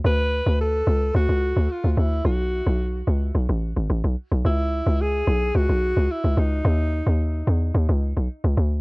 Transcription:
<<
  \new Staff \with { instrumentName = "Alto saxophone" } { \time 4/4 \key b \dorian \tempo 4 = 109 b'4 a'4 fis'4 eis'16. eis'32 e'8 | fis'4. r2 r8 | e'4 gis'4 fis'4 e'8 dis'8~ | dis'4. r2 r8 | }
  \new Staff \with { instrumentName = "Log drum bass" } { \clef bass \time 4/4 \key b \dorian d,8. d,8. cis,8 d,16 cis,8 d,16 r16 d,16 d,8 | b,,8. b,,8. cis,8 b,,16 a,,8 gis,,16 a,,16 b,,16 r16 b,,16 | cis,8. cis,8. b,,8 cis,16 b,,8 cis,16 r16 cis,16 cis,8 | dis,8. dis,8. e,8 dis,16 cis,8 b,,16 r16 cis,16 d,8 | }
>>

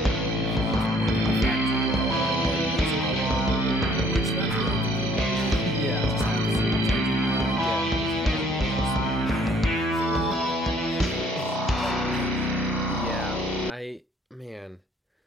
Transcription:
<<
  \new Staff \with { instrumentName = "Tonewheel organ" } { \time 4/4 \tempo 4 = 88 b'8 r4 a'8 \tuplet 3/2 { g'4 c''8~ c''8 b'4 } | \tuplet 3/2 { a'8 c''8 b'8 a'8 g'8 fis'8 g'8 a'8 g'8 } fis'4 | \tuplet 3/2 { e'8 dis'8 e'8 fis'8 g'4~ } g'4 r4 | r2 r8 a'8 e''4 |
<fis b dis' fis' b'>1 | }
  \new Staff \with { instrumentName = "Tonewheel organ" } { \clef bass \time 4/4 <c g c'>1 | <c g b>1 | <c g b>1 | <c g b>4. r2 r8 |
r1 | }
  \new Staff \with { instrumentName = "Distorted electric guitar" } { \clef bass \time 4/4 a,4 a,4 c4 e4 | dis8 c4 a,4 a,4 c8 | a,4 a,4 c4 e4 | dis8 c4 a,8 e4 e4 |
<b,, fis, b,>8 r8 <b,, fis, b,>2. | }
  \new Staff \with { instrumentName = "Picked electric bass" } { \clef bass \time 4/4 a,,4 a,,4 c,4 e,4 | dis,8 c,4 a,,4 a,,4 c,8 | a,,4 a,,4 c,4 e,4 | dis,8 c,4 a,,8 e,4 e,4 |
b,,,8 r8 b,,,2. | }
  \new DrumStaff \with { instrumentName = "Drums" } \drummode { \time 4/4 <bd tomfh>8. tomfh16 tomfh8 <tomfh toml>16 tomfh16 bd8. tomfh16 r8 tomfh8 | <bd tomfh>8. tomfh16 tomfh8 <tomfh toml>16 tomfh16 bd8. tomfh16 r8 tomfh8 | <bd tomfh>8. tomfh16 tomfh8 tomfh16 tomfh16 bd8. tomfh16 r8 tomfh8 | <bd tomfh>8 bd16 tomfh16 tomfh8 tomfh16 tomfh16 bd8. tomfh16 r8 tomfh8 |
<bd sn>4 <cymc bd>4 r4 r4 | }
>>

